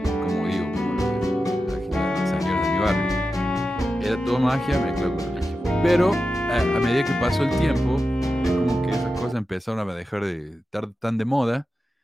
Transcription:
<<
  \new Staff \with { instrumentName = "Tine electric piano" } { \time 4/4 \key d \phrygian \tempo 4 = 129 << { r1 | r1 | r1 | r1 |
r2 r8 a''8 f''4 | } \\ { <d' g' a' fis''>2 <cis' g' b' fis''>2 | <e' fis' cis'' e''>1 | <c' bes' c'' aes''>2 <ees' g' des'' f''>2 | <c' aes' bes' f''>1 |
<c' g' bes' ees''>2 <c' f' a' ees''>2 | } >> }
  \new Staff \with { instrumentName = "Cello" } { \time 4/4 \key d \phrygian g8 a4 b4 r4. | cis'4 e'4 d'4 cis'4 | bes8 c'4 des'4 r4. | ees'4 f'4 g'8 f'4 ees'8~ |
ees'8 c'2. r8 | }
  \new Staff \with { instrumentName = "Nylon-string guitar" } { \time 4/4 \key d \phrygian << { <a d' g'>4 r8 <g des' fis'>4 <g cis' fis'>8 <g cis' fis'>8 r8 | <fis cis' e'>8 <fis cis' e'>4. <fis cis' e'>8 r8 <fis cis' e'>8 r8 | <aes' c''>2 <g des' f'>8 <g des' f'>8 <g des' f'>4 | <f bes c'>8 <f bes c'>4. <f bes c'>8 r8 <f bes c'>8 r8 |
<g bes ees'>4 r8 <ees a c'>4. <ees a c'>4 | } \\ { e2 a,2 | d2 a,2 | bes2 ees2 | aes,2 ees2 |
c2 f,2 | } >> }
  \new Staff \with { instrumentName = "Upright bass" } { \clef bass \time 4/4 \key d \phrygian e,2 a,,8 e,4 a,,16 r16 | d,2 a,,8 a,,4 ces,16 r16 | bes,,2 ees,8 bes,,4 ees,16 r16 | aes,,2 ees,8 ees,4 g,16 r16 |
c,2 f,8 c,4 f,16 r16 | }
  \new DrumStaff \with { instrumentName = "Drums" } \drummode { \time 4/4 <bd ss sn>8 sn8 sn8 <bd sn>8 <bd ss sn>8 sn8 <ss sn>8 <bd sn>8 | <bd sn>8 <ss sn>8 sn8 <bd sn>8 <bd ss sn>8 sn8 sn8 <bd sn>8 | <bd ss sn>8 sn8 sn8 <bd sn>8 <bd ss sn>8 sn8 <ss sn>8 <bd sn>8 | <bd sn>8 <ss sn>8 sn8 <bd sn>8 <bd ss sn>8 sn8 sn8 <bd sn>8 |
<bd ss sn>8 sn8 sn8 <bd sn>8 <bd ss sn>8 sn8 <ss sn>8 <bd sn>8 | }
>>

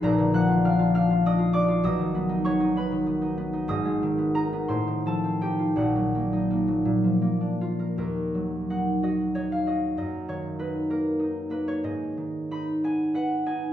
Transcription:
<<
  \new Staff \with { instrumentName = "Harp" } { \time 6/8 \key ees \minor \tempo 4. = 63 <bes' bes''>8 <ges'' ges'''>8 <f'' f'''>8 <f'' f'''>8 <ees'' ees'''>8 <d'' d'''>8 | <dis'' dis'''>4 <des'' des'''>8 <b' b''>4. | <ees'' ees'''>4 <bes' bes''>8 <c'' c'''>8 <a' a''>8 <g' g''>8 | <ges' ges''>4. r4. |
bes'4 ges''8 ees''8 des''16 f''16 ees''8 | ees''8 des''8 ces''8 bes'4 ces''16 des''16 | ees''4 ces'''8 aes''8 ges''8 aes''8 | }
  \new Staff \with { instrumentName = "Harp" } { \time 6/8 \key ees \minor <bes,, bes, f f'>16 d16 f16 f'16 d'16 f'16 d'16 f'16 d'16 f'16 d'16 f'16 | <b,, b,>16 dis16 b16 dis'16 b16 dis'16 b16 dis16 b16 dis'16 b16 dis'16 | <aes,, aes,>16 aes16 ees16 ces'16 ees'16 ces'16 a,16 ees16 f16 c'16 ees'16 f'16 | <bes,, bes,>16 ges16 bes16 ees'16 bes16 ges16 bes,16 f16 bes16 d'16 f'16 bes'16 |
ees,8 ges8 ees'8 ges'8 ees'8 ges'8 | ges,8 ees8 ees'8 bes8 ees'8 bes8 | aes,8 ees8 ees'8 ces'8 ces''8 ees'8 | }
>>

